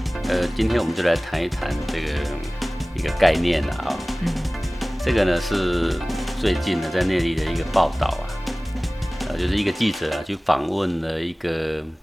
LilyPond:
<<
  \new Staff \with { instrumentName = "Digital synth lead" } { \time 4/4 \key d \minor \tempo 4 = 164 r1 | r1 | r1 | r4. d''8 r8 d''8 r4 |
r16 g''16 g''16 r8. f''4. r4 | r1 | r1 | }
  \new Staff \with { instrumentName = "String section" } { \time 4/4 \key d \minor <d' f' a' c''>4. <d' f' a' c''>2~ <d' f' a' c''>8 | <d' f' a' c''>4. <d' f' a' c''>2~ <d' f' a' c''>8 | <d' f' a' c''>4. <d' f' a' c''>2~ <d' f' a' c''>8 | <d' f' a' c''>4. <d' f' a' c''>2~ <d' f' a' c''>8 |
<d' f' a' c''>4. <d' f' a' c''>2~ <d' f' a' c''>8 | <d' f' a' c''>4. <d' f' a' c''>2~ <d' f' a' c''>8 | <d' f' a' c''>4. <d' f' a' c''>2~ <d' f' a' c''>8 | }
  \new Staff \with { instrumentName = "Synth stab" } { \time 4/4 \key d \minor r16 <a d' f' c''>8 r4 <a d' f' c''>16 r2 | r16 <a d' f' c''>4. <a d' f' c''>8 r4. r16 | r16 <a d' f' c''>8 r4 <a d' f' c''>16 r2 | r16 <a d' f' c''>4. <a d' f' c''>8 r4. r16 |
r16 <a d' f' c''>8 r4 <a d' f' c''>16 r2 | r16 <a d' f' c''>4. r2 r16 | r2. r8 <a d' f' c''>16 r16 | }
  \new Staff \with { instrumentName = "Sub bass" } { \clef bass \time 4/4 \key d \minor d,,4. d,8 r2 | d,,4. d,8 d,,4. a,,8 | d,,4. d,8 r4 d,,4 | d,,4. d,8 d,,4. a,,8 |
d,,4. d,8 r2 | d,,4. d,8 d,,4. a,,8 | d,,4. d,8 r2 | }
  \new DrumStaff \with { instrumentName = "Drums" } \drummode { \time 4/4 <hh bd>8 <hh sn>32 <hh sn>32 <hh sn>16 <hh sn>16 <hh sn>16 <hh bd>16 <hh sn>16 hh16 sn16 <hh sn>16 hh16 <hh bd sn>8 <hh bd>8 | <hh bd>16 hh16 <hh bd sn>16 sn16 <hh sn>16 sn16 hh16 <bd sn>16 hh8 hh8 <hh sn>16 hh16 <hh bd>8 | <hh bd>16 <hh bd>16 <hh sn>16 <hh bd>16 <hh sn>16 <hh sn>16 <hh sn>16 <hh bd>16 <hh bd>16 sn16 <hh sn>16 <hh sn>16 <hh sn>8 <hh sn>16 <hh sn>16 | <hh bd>16 hh16 <hh bd sn>16 sn16 <hh sn>16 sn16 hh16 <bd sn>16 hh8 hh8 <hh sn>16 hh16 hh16 sn16 |
<hh bd>8 <hh sn>32 <hh sn>32 <hh sn>16 <hh sn>16 <hh sn>16 <hh bd>16 <hh sn>16 hh16 sn16 <hh sn>16 hh16 <hh bd sn>8 <hh bd>8 | <hh bd>16 hh16 <hh bd sn>16 sn16 <hh sn>16 sn16 hh16 <bd sn>16 hh8 hh8 <hh sn>16 hh16 hh16 sn16 | <hh bd>8 <hh bd>16 sn16 <hh sn>16 <hh sn>16 <hh sn>16 <hh bd>16 hh16 <hh sn>16 <hh sn>8 <hh sn>16 sn16 hh8 | }
>>